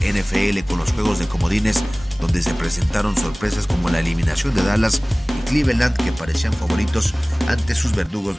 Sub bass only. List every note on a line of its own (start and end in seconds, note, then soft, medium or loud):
0.00 0.51 E1 loud
0.62 2.01 G1 loud
2.03 2.48 G1 loud
2.47 2.80 E1 loud
2.82 3.33 E1 loud
3.44 4.83 G1 loud
4.85 5.30 G1 loud
5.29 5.63 E1 loud
5.64 6.16 B1 loud
6.26 7.66 D2 loud
7.67 8.06 D2 loud